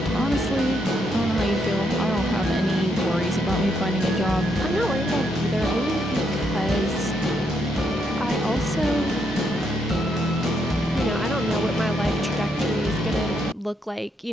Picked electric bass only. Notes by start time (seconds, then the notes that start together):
0.06 A1
0.32 D1
0.57 B1
0.83 B1
1.10 F#1
1.38 E1
1.62 E1
1.89 E1
2.17 B1
2.43 E1
2.69 D1
2.95 D1
3.22 E1
3.49 E1
3.75 E1
4.02 E1
4.29 B1
4.55 E1
4.81 D1
5.07 D1
5.34 E1
5.61 D1
5.87 D1
6.14 D1
6.42 A1
6.69 D1
6.94 B1
7.20 B1
7.47 D1
7.76 D1
8.01 D1
8.28 D1
8.56 A1
8.83 D1
9.09 B1
9.35 B1
9.61 D1
9.90 E1
10.16 E1
10.41 E1
10.70 B1
10.97 E1
11.22 D1
11.49 D1
11.76 E1
12.05 D1
12.29 D1
12.56 D1
12.85 A1
13.12 D1
13.36 B1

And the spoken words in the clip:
honestly, I don't know how you feel. I don't have any worries about me finding a job. i'm not worried about it either only because i also you know i don't know what my life trajectory is going to look like you